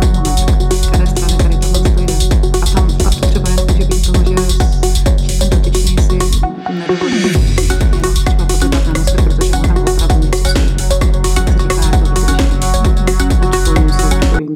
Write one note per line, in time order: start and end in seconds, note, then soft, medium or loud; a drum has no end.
0.00 6.43 F#3 medium
0.00 6.43 F#4 medium
0.00 0.07 F#4 medium
0.00 kick loud
0.00 closed hi-hat medium
0.00 tambourine medium
0.14 0.24 F#1 medium
0.14 tambourine soft
0.25 0.36 F#1 loud
0.25 0.30 F#4 medium
0.25 open hi-hat loud
0.37 0.48 F#1 medium
0.37 closed hi-hat medium
0.37 tambourine medium
0.48 kick loud
0.48 closed hi-hat medium
0.48 tambourine medium
0.60 0.70 F#1 medium
0.60 0.66 F#4 medium
0.60 tambourine soft
0.71 0.82 F#1 medium
0.71 0.78 F#4 loud
0.71 open hi-hat medium
0.83 0.93 F#1 medium
0.83 closed hi-hat medium
0.83 tambourine medium
0.94 0.98 F#5 medium
0.94 kick loud
0.94 closed hi-hat medium
0.94 tambourine medium
1.06 1.16 F#1 medium
1.06 tambourine soft
1.16 1.28 F#1 loud
1.16 1.21 F#4 medium
1.16 open hi-hat loud
1.29 1.39 F#1 medium
1.29 closed hi-hat medium
1.29 tambourine medium
1.39 1.44 C#5 medium
1.39 kick loud
1.39 closed hi-hat medium
1.39 tambourine medium
1.52 1.62 F#1 medium
1.52 tambourine soft
1.62 1.74 F#1 loud
1.62 open hi-hat medium
1.74 1.85 F#1 medium
1.74 1.77 C#5 medium
1.74 closed hi-hat medium
1.74 tambourine medium
1.85 1.90 F#4 medium
1.85 kick loud
1.85 closed hi-hat medium
1.85 tambourine medium
1.97 2.08 F#1 medium
1.97 tambourine soft
2.08 2.20 F#1 loud
2.08 2.13 F#4 medium
2.08 open hi-hat loud
2.20 2.31 F#1 medium
2.20 closed hi-hat medium
2.20 tambourine medium
2.31 kick loud
2.31 closed hi-hat medium
2.31 tambourine medium
2.43 2.53 F#1 medium
2.43 2.49 F#4 medium
2.43 tambourine soft
2.54 2.65 F#1 loud
2.54 2.61 F#4 loud
2.54 open hi-hat medium
2.66 2.77 F#1 medium
2.66 closed hi-hat medium
2.66 tambourine medium
2.77 2.81 F#5 medium
2.77 kick loud
2.77 closed hi-hat medium
2.77 tambourine medium
2.89 2.99 F#1 medium
2.89 tambourine soft
3.00 3.11 F#1 loud
3.00 3.04 F#4 medium
3.00 kick medium
3.00 open hi-hat loud
3.12 3.22 F#1 medium
3.12 closed hi-hat medium
3.12 tambourine medium
3.23 3.27 C#5 medium
3.23 kick loud
3.23 closed hi-hat medium
3.23 tambourine medium
3.35 3.45 F#1 medium
3.35 tambourine soft
3.46 3.57 F#1 loud
3.46 open hi-hat medium
3.58 3.68 F#1 medium
3.58 3.60 C#5 medium
3.58 closed hi-hat medium
3.58 tambourine medium
3.68 3.73 F#4 medium
3.68 kick loud
3.68 closed hi-hat medium
3.68 tambourine medium
3.81 3.91 F#1 medium
3.81 tambourine soft
3.91 4.03 F#1 loud
3.91 3.96 F#4 medium
3.91 open hi-hat loud
4.04 4.14 F#1 medium
4.04 closed hi-hat medium
4.04 tambourine medium
4.14 kick loud
4.14 closed hi-hat medium
4.14 tambourine medium
4.26 4.37 F#1 medium
4.26 4.32 F#4 medium
4.26 tambourine soft
4.37 4.49 F#1 loud
4.37 4.44 F#4 loud
4.37 open hi-hat medium
4.49 4.60 F#1 medium
4.49 closed hi-hat medium
4.49 tambourine medium
4.60 4.65 F#5 medium
4.60 kick loud
4.60 closed hi-hat medium
4.60 tambourine medium
4.72 4.82 F#1 medium
4.72 tambourine soft
4.83 4.95 F#1 loud
4.83 4.87 F#4 medium
4.83 open hi-hat loud
4.95 5.06 F#1 medium
4.95 closed hi-hat medium
4.95 tambourine medium
5.06 5.10 C#5 medium
5.06 kick loud
5.06 closed hi-hat medium
5.06 tambourine medium
5.18 5.28 F#1 medium
5.18 tambourine soft
5.29 5.40 F#1 loud
5.29 open hi-hat medium
5.41 5.51 F#1 medium
5.41 5.43 C#5 medium
5.41 closed hi-hat medium
5.41 tambourine medium
5.52 5.56 F#4 medium
5.52 kick loud
5.52 closed hi-hat medium
5.52 tambourine medium
5.64 5.74 F#1 medium
5.64 tambourine soft
5.75 5.86 F#1 loud
5.75 5.79 F#4 medium
5.75 open hi-hat loud
5.87 5.97 F#1 medium
5.87 closed hi-hat medium
5.87 tambourine medium
5.97 kick loud
5.97 closed hi-hat medium
5.97 tambourine soft
6.10 6.20 F#1 medium
6.10 6.16 F#4 medium
6.10 tambourine soft
6.20 6.32 F#1 loud
6.20 6.27 F#4 loud
6.20 open hi-hat medium
6.32 6.43 F#1 medium
6.32 closed hi-hat medium
6.32 tambourine medium
6.43 6.48 F#5 medium
6.43 reverse cymbal medium
6.66 6.71 F#5 medium
6.89 6.94 F#4 medium
7.01 7.05 F#4 medium
7.01 high tom soft
7.12 mid tom medium
7.24 7.28 F#4 medium
7.24 mid tom medium
7.35 14.39 F#3 medium
7.35 7.39 F#4 medium
7.35 14.39 F#4 medium
7.35 kick loud
7.35 closed hi-hat medium
7.35 crash loud
7.35 tambourine medium
7.35 sub drop medium
7.47 7.57 F#1 medium
7.47 tambourine soft
7.58 7.69 F#1 loud
7.58 7.62 F#4 medium
7.58 cross-stick medium
7.58 open hi-hat loud
7.70 7.81 F#1 medium
7.70 7.81 C#4 medium
7.70 7.81 F#4 medium
7.70 7.81 F#5 medium
7.70 closed hi-hat medium
7.70 tambourine medium
7.81 kick loud
7.81 closed hi-hat medium
7.81 tambourine soft
7.93 8.03 F#1 medium
7.93 7.99 F#4 medium
7.93 tambourine soft
8.04 8.15 F#1 loud
8.04 8.10 F#4 loud
8.04 open hi-hat medium
8.16 8.26 F#1 medium
8.16 closed hi-hat medium
8.16 tambourine medium
8.27 8.31 F#5 medium
8.27 kick loud
8.27 cross-stick medium
8.27 closed hi-hat medium
8.27 tambourine soft
8.39 8.49 F#1 medium
8.39 tambourine soft
8.49 8.61 F#1 loud
8.49 8.54 F#4 medium
8.49 open hi-hat loud
8.62 8.72 F#1 medium
8.62 8.68 C#4 medium
8.62 8.68 F#4 medium
8.62 8.68 F#5 medium
8.62 closed hi-hat medium
8.62 tambourine medium
8.72 8.77 C#5 medium
8.72 kick loud
8.72 snare loud
8.72 closed hi-hat medium
8.72 tambourine medium
8.84 8.95 F#1 medium
8.84 tambourine soft
8.95 9.07 F#1 loud
8.95 cross-stick medium
8.95 open hi-hat medium
9.07 9.18 F#1 medium
9.07 9.10 C#5 medium
9.07 closed hi-hat medium
9.07 tambourine medium
9.18 9.23 F#4 medium
9.18 kick loud
9.18 closed hi-hat medium
9.18 tambourine medium
9.30 9.40 F#1 medium
9.30 tambourine soft
9.41 9.53 F#1 loud
9.41 9.46 F#4 medium
9.41 open hi-hat loud
9.53 9.64 F#1 medium
9.53 9.64 C#4 medium
9.53 9.64 F#4 medium
9.53 9.64 F#5 loud
9.53 closed hi-hat medium
9.53 tambourine medium
9.64 kick loud
9.64 cross-stick medium
9.64 closed hi-hat medium
9.64 tambourine medium
9.76 9.86 F#1 medium
9.76 9.82 F#4 medium
9.76 tambourine soft
9.87 9.98 F#1 loud
9.87 9.94 F#4 loud
9.87 open hi-hat medium
9.99 10.10 F#1 medium
9.99 closed hi-hat medium
9.99 tambourine medium
10.10 10.14 F#5 medium
10.10 kick loud
10.10 closed hi-hat medium
10.10 tambourine medium
10.22 10.32 F#1 medium
10.22 tambourine soft
10.33 10.44 F#1 loud
10.33 10.37 F#4 medium
10.33 cross-stick loud
10.33 open hi-hat loud
10.45 10.55 F#1 medium
10.45 10.51 C#4 medium
10.45 10.52 F#4 medium
10.45 10.51 F#5 medium
10.45 closed hi-hat medium
10.45 tambourine medium
10.56 10.60 C#5 medium
10.56 kick loud
10.56 snare loud
10.56 closed hi-hat medium
10.56 tambourine medium
10.68 10.78 F#1 medium
10.68 tambourine soft
10.78 10.90 F#1 loud
10.78 open hi-hat medium
10.91 11.01 F#1 medium
10.91 10.93 C#5 medium
10.91 closed hi-hat medium
10.91 tambourine medium
11.01 11.06 F#4 medium
11.01 kick loud
11.01 cross-stick loud
11.01 closed hi-hat medium
11.01 tambourine medium
11.13 11.24 F#1 medium
11.13 tambourine soft
11.24 11.36 F#1 loud
11.24 11.29 F#4 medium
11.24 open hi-hat loud
11.36 11.47 F#1 medium
11.36 11.47 C#4 medium
11.36 11.47 F#4 medium
11.36 11.47 F#5 loud
11.36 closed hi-hat medium
11.36 tambourine medium
11.47 kick loud
11.47 closed hi-hat medium
11.47 tambourine soft
11.59 11.69 F#1 medium
11.59 11.65 F#4 medium
11.59 tambourine soft
11.70 11.82 F#1 loud
11.70 11.77 F#4 loud
11.70 cross-stick medium
11.70 open hi-hat medium
11.82 11.93 F#1 medium
11.82 closed hi-hat medium
11.82 tambourine medium
11.93 11.97 F#5 medium
11.93 kick loud
11.93 closed hi-hat medium
11.93 tambourine medium
12.05 12.15 F#1 medium
12.05 tambourine soft
12.16 12.27 F#1 loud
12.16 12.20 F#4 medium
12.16 open hi-hat loud
12.28 12.39 F#1 medium
12.28 12.35 C#4 medium
12.28 12.35 F#4 medium
12.28 12.35 F#5 medium
12.28 closed hi-hat medium
12.28 tambourine medium
12.39 12.43 C#5 medium
12.39 kick loud
12.39 cross-stick loud
12.39 snare loud
12.39 closed hi-hat medium
12.39 tambourine medium
12.51 12.61 F#1 medium
12.51 tambourine soft
12.62 12.73 F#1 loud
12.62 open hi-hat loud
12.74 12.84 F#1 medium
12.74 12.76 C#5 medium
12.74 tambourine medium
12.85 12.89 F#4 medium
12.85 kick loud
12.85 closed hi-hat medium
12.85 tambourine medium
12.97 13.07 F#1 medium
12.97 tambourine soft
13.07 13.19 F#1 loud
13.07 13.12 F#4 medium
13.07 cross-stick loud
13.07 open hi-hat loud
13.20 13.30 F#1 medium
13.20 13.30 C#4 medium
13.20 13.30 F#4 medium
13.20 13.30 F#5 loud
13.20 closed hi-hat medium
13.20 tambourine medium
13.30 kick loud
13.30 closed hi-hat medium
13.30 tambourine medium
13.42 13.53 F#1 medium
13.42 13.48 F#4 medium
13.42 tambourine soft
13.53 13.65 F#1 loud
13.53 13.60 F#4 loud
13.53 open hi-hat medium
13.65 13.76 F#1 medium
13.65 closed hi-hat medium
13.65 tambourine medium
13.76 13.81 F#5 medium
13.76 kick loud
13.76 cross-stick loud
13.76 closed hi-hat medium
13.76 tambourine medium
13.88 13.98 F#1 medium
13.88 tambourine soft
13.99 14.11 F#1 loud
13.99 14.04 F#4 medium
13.99 open hi-hat loud
14.11 14.22 F#1 medium
14.11 14.18 C#4 medium
14.11 14.18 F#4 medium
14.11 14.18 F#5 medium
14.11 closed hi-hat medium
14.11 tambourine medium
14.22 14.26 C#5 medium
14.22 kick loud
14.22 snare loud
14.22 closed hi-hat medium
14.22 tambourine medium
14.34 14.39 F#1 medium
14.34 14.39 C#4 medium
14.34 14.39 F#4 medium
14.34 14.39 F#5 medium
14.34 tambourine soft